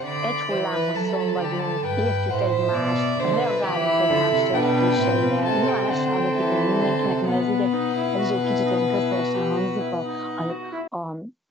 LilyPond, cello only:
\new Staff \with { instrumentName = "Cello" } { \clef bass \time 4/4 \key g \mixolydian \tempo 4 = 66 d8 e8 fis8 d8 g,8 a,8 b,8 d8 | \key b \phrygian e8 d16 c16 b,8 a,16 b,16 c8 d8 e8 d16 c16 | b,2.~ b,8 r8 | }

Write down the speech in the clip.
egy hullámhosszon vagyunk, értjük egymást, reagálunk egymás rezgéseire. Nyilván ez se adatik meg mindenkinek, mert ez ugye, ez is egy kicsit olyan közhelyesen hangzik, a, a, a,